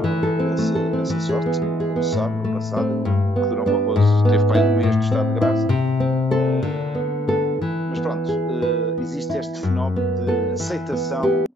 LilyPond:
\new Staff \with { instrumentName = "Nylon-string guitar" } { \time 6/8 \key a \minor \tempo 4. = 63 << { r16 a'8 r4 gis'8 r8. | r4 c'8 r4 d'8 | r4 e'8 r4 e'8 | r4 a'8 r4 a'8 |
r4. b'8. r8. | r4 a'8 r4 g'8 | } \\ { e8 c'16 a16 a'16 c'16 e8 b16 gis16 gis'16 b16 | a,8 a8 a8 g,8 b8 b8 | gis,8 b8 b8 a,8 c'8 c'8 | c8 c'8 c'8 d8 b8 b8 |
e8 b8 gis'4 b8 e'8 | fis,8 b8 b8 e8 b8 b8 | } >> }